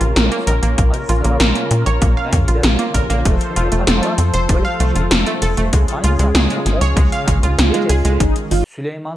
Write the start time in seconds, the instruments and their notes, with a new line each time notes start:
Already playing: analog synth pad C#4 F4 A#4
0.01 analog synth bass A#1, synth arpeggio sound F4, closed hi-hat
0.16 analog synth bass A#1, snare, closed hi-hat
0.32 synth arpeggio sound A#3, closed hi-hat
0.47 analog synth bass A#1, synth arpeggio sound A#4, closed hi-hat
0.63 analog synth bass A#1, synth arpeggio sound A#3, closed hi-hat
0.78 analog synth bass A#1, synth arpeggio sound A#3, kick, closed hi-hat
0.94 closed hi-hat
1.09 analog synth bass A#1, synth arpeggio sound F4, closed hi-hat
1.24 analog synth bass A#1, synth arpeggio sound A#3, closed hi-hat
1.40 analog synth bass A#1, synth arpeggio sound A#4, snare, closed hi-hat
1.55 synth arpeggio sound A#3, closed hi-hat
1.71 analog synth bass A#2, closed hi-hat
1.86 analog synth bass A#1, synth arpeggio sound C#5, closed hi-hat
2.02 analog synth bass A#1, synth arpeggio sound A#3, kick, closed hi-hat
2.17 synth arpeggio sound F5
2.33 analog synth bass F2, synth arpeggio sound A#3, kick, closed hi-hat
2.48 analog synth bass A#1, synth arpeggio sound F4, closed hi-hat
2.63 analog synth bass A#1, snare, closed hi-hat
2.79 synth arpeggio sound A#3, closed hi-hat
2.94 analog synth bass A#1, synth arpeggio sound A#4, kick, closed hi-hat
3.10 analog synth bass A#1, synth arpeggio sound A#3, closed hi-hat
3.25 analog synth bass F1, analog synth pad F3 A4 C5, synth arpeggio sound A3, kick, closed hi-hat
3.41 closed hi-hat
3.56 analog synth bass F1, synth arpeggio sound F4, closed hi-hat
3.72 analog synth bass F1, synth arpeggio sound A3, closed hi-hat
3.87 analog synth bass F1, synth arpeggio sound A4, snare, closed hi-hat
4.03 synth arpeggio sound A3, closed hi-hat
4.18 analog synth bass F2, closed hi-hat
4.34 analog synth bass F1, synth arpeggio sound C5, closed hi-hat
4.49 analog synth bass F1, synth arpeggio sound A3, kick, closed hi-hat
4.65 synth arpeggio sound F5
4.80 analog synth bass C2, synth arpeggio sound A3, closed hi-hat
4.95 analog synth bass F1, synth arpeggio sound F4, closed hi-hat
5.11 analog synth bass F1, snare, closed hi-hat
5.26 synth arpeggio sound A3, closed hi-hat
5.42 analog synth bass F1, synth arpeggio sound A4, closed hi-hat
5.57 analog synth bass F1, synth arpeggio sound A3, closed hi-hat
5.72 analog synth bass C#2, analog synth pad C#3 C#4 F4 G#4, synth arpeggio sound G#3, kick, closed hi-hat
5.88 closed hi-hat
6.04 analog synth bass C#2, synth arpeggio sound F4, closed hi-hat
6.19 analog synth bass C#2, synth arpeggio sound G#3, closed hi-hat
6.35 analog synth bass C#2, synth arpeggio sound G#4, snare, closed hi-hat
6.50 synth arpeggio sound G#3, closed hi-hat
6.66 analog synth bass G#1, snare, closed hi-hat
6.81 analog synth bass C#2, synth arpeggio sound C#5, closed hi-hat
6.97 analog synth bass C#2, synth arpeggio sound G#3, kick, closed hi-hat
7.12 synth arpeggio sound F5, closed hi-hat
7.28 analog synth bass G#1, synth arpeggio sound G#3, kick, closed hi-hat
7.43 analog synth bass C#2, synth arpeggio sound F4, closed hi-hat
7.58 analog synth bass C#2, analog polysynth F4, snare, closed hi-hat
7.74 synth arpeggio sound G#3, closed hi-hat
7.89 analog synth bass C#2, synth arpeggio sound G#4, closed hi-hat
8.05 analog synth bass C#2, synth arpeggio sound G#3, closed hi-hat
8.20 analog synth bass G#1, analog synth pad D#3 G#3 C#4, synth arpeggio sound G#3, analog polysynth D#4, kick, closed hi-hat
8.36 closed hi-hat
8.51 analog synth bass G#1, synth arpeggio sound D#4, analog polysynth F4, open hi-hat